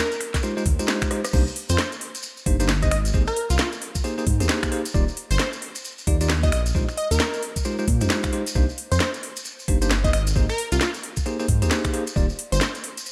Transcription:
Already playing: A#4
0.12 closed hi-hat, maracas
0.21 finger snap, open hi-hat
0.34 kick, snare, closed hi-hat, maracas
0.43 G#3 D#4 F4 G4 C5, closed hi-hat, maracas
0.57 G#3 D#4 F4 G4 C5, maracas
0.66 D#2, kick, open hi-hat
0.79 G#3 D#4 F4 G4 C5, closed hi-hat, maracas
0.88 snare, maracas
1.02 finger snap, kick, closed hi-hat, maracas
1.11 G#3 D#4 F4 G4 C5, cross-stick, open hi-hat
1.25 cross-stick, closed hi-hat, maracas
1.33 C2 A#3 D4 D#4 G4 C5, kick, crash, maracas
1.47 maracas
1.56 open hi-hat
1.69 F2 C5, closed hi-hat, maracas
1.78 snare, maracas
1.92 closed hi-hat, maracas
2.01 open hi-hat
2.15 closed hi-hat, maracas
2.23 closed hi-hat, maracas
2.37 maracas
2.46 G1 A#3 D4 D#4 G4 C5, kick, open hi-hat
2.60 A#3 D4 D#4 G4 C5, closed hi-hat, maracas
2.69 snare, maracas
2.82 A#3 D4 D#4 G4 C5 D#5, kick, closed hi-hat, maracas
2.91 G#1 D#5, finger snap, open hi-hat
3.05 closed hi-hat, maracas
3.14 G#1 A#3 D#4 G4 G#4 C5, kick, maracas
3.27 A#4, finger snap, maracas
3.37 open hi-hat
3.50 C2 F4, closed hi-hat, maracas
3.58 F4, snare, maracas
3.72 closed hi-hat, maracas
3.82 open hi-hat
3.95 kick, closed hi-hat, maracas
4.04 A#3 D#4 G4 G#4 C5, closed hi-hat, maracas
4.18 A#3 D#4 G4 G#4 C5, maracas
4.27 G#2, kick, open hi-hat
4.40 D#2 A#3 D#4 G4 G#4 C5, closed hi-hat, maracas
4.49 snare, maracas
4.63 finger snap, kick, closed hi-hat, maracas
4.72 A#3 D#4 G4 G#4 C5, open hi-hat
4.85 closed hi-hat, maracas
4.94 D#1 A#3 D#4 F4 G4 D5, kick, maracas
5.08 maracas
5.17 open hi-hat
5.31 G1 C5, closed hi-hat, maracas
5.39 snare, maracas
5.53 closed hi-hat, maracas
5.62 open hi-hat
5.75 closed hi-hat, maracas
5.85 closed hi-hat, maracas
5.98 maracas
6.07 D#2 A#3 D#4 F4 G4 D5, kick, open hi-hat
6.21 A#3 D#4 F4 G4 D5, closed hi-hat, maracas
6.30 snare, maracas
6.43 A#3 D#4 F4 G4 D5 D#5, kick, closed hi-hat, maracas
6.52 A#1 D#5, finger snap, open hi-hat
6.66 closed hi-hat, maracas
6.75 A#1 G#3 D#4 F4 G4 C5, kick, maracas
6.89 finger snap, maracas
6.97 D#5, open hi-hat
7.11 D#2 A#4, closed hi-hat, maracas
7.20 snare, maracas
7.34 closed hi-hat, maracas
7.43 open hi-hat
7.56 kick, closed hi-hat, maracas
7.65 G#3 D#4 F4 G4 C5, closed hi-hat, maracas
7.79 G#3 D#4 F4 G4 C5, maracas
7.88 A#2, kick, open hi-hat
8.01 F2 G#3 D#4 F4 G4 C5, closed hi-hat, maracas
8.10 snare, maracas
8.23 finger snap, kick, closed hi-hat, maracas
8.33 G#3 D#4 F4 G4 C5, open hi-hat
8.46 closed hi-hat, maracas
8.55 C2 A#3 D4 D#4 G4 C5, kick, maracas
8.69 maracas
8.78 open hi-hat
8.92 F2 C5, closed hi-hat, maracas
9.00 snare, maracas
9.14 closed hi-hat, maracas
9.23 open hi-hat
9.36 closed hi-hat, maracas
9.45 closed hi-hat, maracas
9.59 maracas
9.68 G1 A#3 D4 D#4 G4 C5, kick, open hi-hat
9.82 A#3 D4 D#4 G4 C5, closed hi-hat, maracas
9.91 snare, maracas
10.04 A#3 D4 D#4 G4 C5 D#5, kick, closed hi-hat, maracas
10.13 G#1 D#5, finger snap, open hi-hat
10.27 closed hi-hat, maracas
10.36 G#1 A#3 D#4 G4 G#4 C5, kick, maracas
10.49 A#4, finger snap, maracas
10.58 open hi-hat
10.72 C2 F4, closed hi-hat, maracas
10.81 F4, snare, maracas
10.94 closed hi-hat, maracas
11.03 open hi-hat
11.17 kick, closed hi-hat, maracas
11.26 A#3 D#4 G4 G#4 C5, closed hi-hat, maracas
11.40 A#3 D#4 G4 G#4 C5, maracas
11.48 G#2, kick, open hi-hat
11.62 D#2 A#3 D#4 G4 G#4 C5, closed hi-hat, maracas
11.71 snare, maracas
11.84 finger snap, kick, closed hi-hat, maracas
11.94 A#3 D#4 G4 G#4 C5, open hi-hat
12.07 closed hi-hat, maracas
12.16 D#1 A#3 D#4 F4 G4 D5, kick, maracas
12.30 maracas
12.39 open hi-hat
12.52 G1 C5, closed hi-hat, maracas
12.61 snare, maracas
12.75 closed hi-hat, maracas
12.84 open hi-hat
12.97 closed hi-hat, maracas
13.06 closed hi-hat, maracas

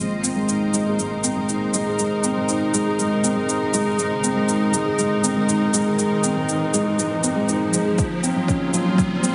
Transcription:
Already playing: A#3 F4 C5 D#5
0.00 G#1 G#3, riser
0.21 C4 A#4, shaker
0.36 G#3 D#4
0.49 D#4, shaker
0.74 G#3, shaker
0.87 G#4
0.99 G#3, shaker
1.24 C4, shaker
1.36 G#3
1.49 D#4, shaker
1.74 G#3, shaker
1.87 G#4
1.99 G#3, shaker
2.24 C4, shaker
2.37 G#3
2.49 D#4, shaker
2.74 G#3, shaker
2.86 G#4
2.99 G#3, shaker
3.24 C4, shaker
3.36 G#3
3.48 D#4, shaker
3.73 G#3, shaker
3.86 G#4
3.98 G#3, shaker
4.23 C4, shaker
4.36 G#3
4.48 D#4, shaker
4.74 G#3, shaker
4.86 G#4
4.98 G#3, shaker
5.23 C4, shaker
5.36 G#3
5.48 D#4, shaker
5.73 G#3, shaker
5.86 G#4
5.98 G#3, shaker
6.23 C4, shaker
6.36 G#3
6.49 D#4, shaker
6.74 G#3, shaker
6.86 G#4
6.99 G#3, shaker
7.24 C4, shaker
7.36 G#3
7.49 D#4, shaker
7.73 G#3, shaker
7.85 G#4
7.98 A#1 F3 A#3, kick, shaker
8.23 C4 F4, shaker
8.35 F3
8.48 C#4, kick, shaker
8.66 C5
8.73 F3, shaker
8.86 F4
8.98 F3, kick, shaker
9.23 C4, shaker

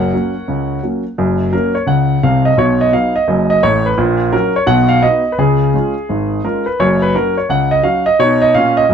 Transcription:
Already playing: F#1 F#2 A#4 C#5 F#5
0.14 F#3 A#3 C#4
0.48 C#2 C#3
0.83 F#3 A#3 C#4
1.18 F#1 F#2
1.52 F#3 A#3 C#4 A#4
1.75 C#5
1.86 C#2 C#3 F#5
2.23 C2 C3 F5
2.45 D#5
2.57 B1 B2 C#5
2.81 D#5
2.93 F#3 B3 D#4 F5
3.16 D#5
3.28 F#1 F#2
3.50 D#5
3.63 A1 A2 C#5
3.86 B4
3.98 A#1 A#2
4.32 F#3 C#4 F#4 A#4
4.56 C#5
4.66 B1 B2 F#5
4.89 F5
5.02 B3 D#4 F#4 D#5
5.32 B4
5.38 C#2 C#3 G#4
5.74 G#3 C#4 F4
6.09 G#1 G#2
6.44 G#3 C#4 F4 A#4
6.66 B4
6.80 F#1 F#2 C#5
7.02 B4
7.15 F#3 C#4 F#4 A#4
7.37 C#5
7.49 C#2 C#3 F#5
7.71 D#5
7.83 F#3 C#4 F#4 F5
8.06 D#5
8.19 B2 D#4 C#5
8.42 D#5
8.55 A#2 C#4 F5
8.77 D#5
8.89 F#2

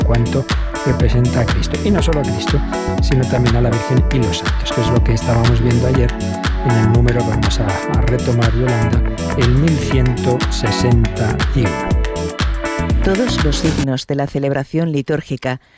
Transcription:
Already playing: F#3 B3 D4 E4 A4 D5
0.01 E2, kick
0.14 F#3 B3 D4 E4 A4, finger snap, muted fingered electric bass stroke
0.26 E2, open hi-hat
0.38 muted clean electric guitar stroke
0.50 kick, clap
0.74 D4 E4 A4, muted fingered electric bass stroke, open hi-hat
0.89 E2
1.00 A2 F#3 B3 D4 E4 A4, kick
1.12 muted clean electric guitar stroke
1.24 E2 F#3 B3 D4 E4 B4, muted clean electric guitar stroke, open hi-hat
1.37 E1, muted clean electric guitar stroke
1.48 E2, muted clean electric guitar stroke, kick, clap
1.62 F#3 B3 D4 E4 C#5, muted clean electric guitar stroke
1.74 F#3 B3 D4 E4 A4, finger snap, open hi-hat
1.88 E1 F#3 A3 C#4 E4 G#4
1.98 F#2 E4 F#4 A4 E5, kick
2.12 F#3 A3 C#4 E4 G#5, finger snap
2.24 F#2, open hi-hat
2.36 muted clean electric guitar stroke
2.48 kick, clap
2.72 E4 F#4 B4, muted fingered electric bass stroke, open hi-hat
2.87 F#2
2.98 F#2, kick
3.11 F#3 A3 C#4 E4 G#5, finger snap, muted clean electric guitar stroke
3.22 muted clean electric guitar stroke, open hi-hat
3.35 C#2, muted clean electric guitar stroke
3.47 muted clean electric guitar stroke, kick, clap
3.61 F#2 F#3 A3 C#4 E4 B4, muted clean electric guitar stroke
3.72 D4 E4 A4 D5 A5, open hi-hat
3.86 F#3 B3 D4 E4 A4
3.97 E2, kick
4.10 F#3 B3 D4 E4 A4, finger snap, muted fingered electric bass stroke
4.22 E2, open hi-hat
4.35 muted clean electric guitar stroke
4.47 kick, clap
4.71 D4 E4 A4, muted fingered electric bass stroke, open hi-hat
4.85 E2
4.96 F#3 B3 D4 E4 A4, kick
5.09 muted clean electric guitar stroke
5.20 E2, muted clean electric guitar stroke, open hi-hat
5.34 E1, muted clean electric guitar stroke
5.45 E2, muted clean electric guitar stroke, kick, clap
5.59 F#3 B3 D4 E4 G#4, muted clean electric guitar stroke
5.71 F#3 B3 D4 E4 A4, finger snap, open hi-hat
5.84 E1
5.94 F#2 E4 F#4 A4 E5, kick, closed hi-hat
6.08 F#3 A3 C#4 E4 G#5, finger snap
6.20 F#2, open hi-hat
6.33 muted clean electric guitar stroke, closed hi-hat
6.45 kick, clap, closed hi-hat
6.69 E4 F#4 A4, muted fingered electric bass stroke, open hi-hat
6.83 F#2, closed hi-hat
6.95 F#2, kick, closed hi-hat
7.07 F#3 A3 C#4 E4 G#5, finger snap, muted clean electric guitar stroke
7.18 muted clean electric guitar stroke, open hi-hat
7.32 C#2, muted clean electric guitar stroke, closed hi-hat
7.43 muted clean electric guitar stroke, kick, clap, closed hi-hat
7.57 F#2 F#3 A3 C#4 E4 B4, muted clean electric guitar stroke
7.68 D4 E4 A4 D5, open hi-hat
7.82 F#3 B3 D4 E4 A4, closed hi-hat
7.94 E2, kick, closed hi-hat
8.07 F#3 B3 D4 E4 A4, finger snap, closed hi-hat
8.18 E2, open hi-hat
8.31 muted clean electric guitar stroke, closed hi-hat
8.43 kick, clap, closed hi-hat
8.67 D4 E4 G#4, muted fingered electric bass stroke, open hi-hat
8.82 E2, closed hi-hat
8.92 A2 F#3 B3 D4 E4 A4, kick, closed hi-hat
9.06 muted clean electric guitar stroke
9.17 E2 F#3 B3 D4 E4 B4, muted clean electric guitar stroke, open hi-hat
9.30 E1, muted clean electric guitar stroke, closed hi-hat
9.42 E2, muted clean electric guitar stroke, kick, clap, closed hi-hat
9.55 F#3 B3 D4 E4 C#5, muted clean electric guitar stroke, closed hi-hat
9.67 F#3 B3 D4 E4 A4, finger snap, open hi-hat
9.80 E1 F#3 A3 C#4 E4 G#4, closed hi-hat
9.91 F#2 E4 F#4 A4 E5, kick, closed hi-hat
10.05 F#3 A3 C#4 E4 G#5, finger snap
10.17 F#2, open hi-hat
10.30 muted clean electric guitar stroke, closed hi-hat
10.42 kick, clap, closed hi-hat
10.66 E4 F#4 B4, muted fingered electric bass stroke, open hi-hat
10.80 F#2, closed hi-hat
10.91 kick, closed hi-hat
11.04 F#3 A3 C#4 E4 G#4, finger snap, muted clean electric guitar stroke
11.15 muted clean electric guitar stroke, open hi-hat
11.29 C#2, muted clean electric guitar stroke, closed hi-hat
11.40 muted clean electric guitar stroke, kick, clap, closed hi-hat
11.54 F#2 F#3 A3 C#4 E4 B4, muted clean electric guitar stroke
11.65 D4 E4 A4 D5, open hi-hat
11.79 F#3 B3 D4 E4 A4, closed hi-hat
11.91 E2, kick, closed hi-hat, noise sweep
12.04 F#3 B3 D4 E4 A4, finger snap, closed hi-hat
12.15 E2, open hi-hat
12.28 muted clean electric guitar stroke, closed hi-hat
12.40 kick, clap, closed hi-hat
12.54 closed hi-hat
12.64 D4 E4 A4, muted fingered electric bass stroke, open hi-hat
12.79 E2, closed hi-hat
12.90 A2 F#3 B3 D4 E4 A4, kick, closed hi-hat
13.02 muted clean electric guitar stroke, closed hi-hat
13.14 F#3 B3 D4 E4 B4, finger snap, muted clean electric guitar stroke, open hi-hat
13.27 B1, muted clean electric guitar stroke, closed hi-hat
13.38 muted clean electric guitar stroke, kick, clap, closed hi-hat
13.52 F#3 B3 D4 E4 C#5, muted clean electric guitar stroke, snare, closed hi-hat
13.64 E1 F#3 B3 D4 E4 A4, snare, open hi-hat
13.77 F#3 A3 C#4 E4 G#4, snare, closed hi-hat

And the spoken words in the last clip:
cuanto representa a Cristo. Y no solo a Cristo, sino también a la Virgen y los santos, que es lo que estábamos viendo ayer en el número que vamos a, retomar, Yolanda, el 1161. Todos los signos de la celebración litúrgica